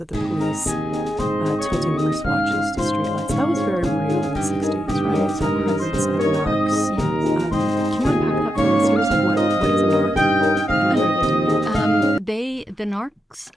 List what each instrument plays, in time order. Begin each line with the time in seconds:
0.13 tuba G#2, woodwind section C4 D#5, trumpet section G#4, piccolo G#5, concert bass drum, crash
0.40 french horn section C4 D#4 G#4, trumpet section A#4, piccolo A#5, snare
0.65 tuba D#2, woodwind section C4 D#5, euphonium G#4, trumpet section G#4, piccolo G#5, concert bass drum, snare
0.92 french horn section C4 D#4 G#4, snare
1.06 snare
1.19 tuba G#2, woodwind section C4 D#5, trumpet section C5, piccolo C6, concert bass drum, snare
1.45 french horn section C4 D#4 G#4, snare
1.58 trumpet section C#5, piccolo C#6
1.71 tuba D#2, euphonium F4, concert bass drum, snare
1.97 french horn section C4 D#4 G#4, euphonium D#4, trumpet section D#5, piccolo D#6, snare
2.11 snare
2.24 tuba G#2, euphonium C#4, woodwind section C#4 F5, trumpet section F5, piccolo F6, concert bass drum
2.51 french horn section C#4 F4 G#4, euphonium D#4, snare
2.76 tuba G#2, euphonium F4, trumpet section C5, piccolo C6, concert bass drum, snare
3.02 french horn section C#4 F4 G#4, euphonium D#4, snare
3.17 snare
3.27 tuba G#2, euphonium C#4, woodwind section C#4 F5, trumpet section C#5, concert bass drum, snare
3.32 piccolo C#6
3.54 euphonium C4, french horn section C#4 F4 G#4, snare
3.81 tuba G#2, euphonium C#4, woodwind section C#4 F5, trumpet section G#4, piccolo G#5, concert bass drum, snare
4.09 french horn section C#4 F4 G#4, snare
4.22 snare
4.34 tuba G2, woodwind section C#4 D#5, euphonium D#4, trumpet section G4, piccolo G5, concert bass drum, crash
4.62 french horn section C#4 D#4 A#4, trumpet section G#4, piccolo G#5, snare
4.87 tuba G2, woodwind section C#4 D#5, euphonium D#4, trumpet section G4, piccolo G5, concert bass drum, snare
5.14 french horn section C#4 D#4 A#4, snare
5.28 snare
5.40 tuba G2, woodwind section C#4 D#5, trumpet section A#4, piccolo A#5, concert bass drum, snare
5.66 french horn section C#4 D#4 A#4, snare
5.79 trumpet section C5, piccolo C6
5.92 tuba G2, euphonium C4, concert bass drum, snare
6.19 euphonium A#3, french horn section C#4 D#4 A#4, trumpet section C#5, piccolo C#6, snare
6.33 snare
6.44 tuba G#2, euphonium C4, woodwind section C4 D#5, trumpet section D#5, piccolo D#6, concert bass drum
6.72 french horn section C4 D#4 G#4, snare
6.97 tuba D#2, euphonium D#4, trumpet section A#4, piccolo A#5, concert bass drum, snare
7.24 french horn section C4 D#4 G#4, euphonium F4, snare
7.39 snare
7.50 tuba G#2, woodwind section C4 D#5, euphonium D#4, trumpet section C5, piccolo C6, concert bass drum, snare
7.77 french horn section C4 D#4 G#4
8.03 tuba D#2, woodwind section C4 D#5, euphonium F4, trumpet section G#4, piccolo G#5, concert bass drum, snare
8.29 french horn section C4 D#4 G#4, euphonium D#4
8.54 tuba G#2, woodwind section A#3 F5, euphonium C#4, trumpet section C#5, piccolo C#6, concert bass drum, crash
8.83 french horn section C#4 F4 A#4, snare
8.96 trumpet section F5, piccolo F6
9.09 tuba G#2, euphonium C4, woodwind section C4, concert bass drum, snare
9.36 french horn section C#4 F4 A#4, trumpet section D#5, piccolo D#6, snare
9.49 snare
9.62 tuba G2, euphonium A#3, woodwind section C#4 D#5, concert bass drum, snare
9.88 french horn section C#4 D#4 A#4, snare
10.15 tuba G2, woodwind section C#4 D#5, euphonium D#4, trumpet section G5, piccolo G6, concert bass drum, snare
10.40 french horn section C#4 D#4 A#4, snare
10.56 snare
10.68 tuba G#2, euphonium C4, woodwind section C4 D#5, trumpet section F5, piccolo F6, concert bass drum
10.94 french horn section C4 D#4 G#4, trumpet section D#5, piccolo D#6, snare
11.21 tuba D#2, euphonium C4, concert bass drum, snare
11.46 french horn section C4 D#4 G#4, snare
11.62 snare
11.74 tuba G#2, euphonium D#4, trumpet section F5, piccolo F6, concert bass drum, snare
12.00 french horn section C4 D#4 G#4, euphonium C#4, snare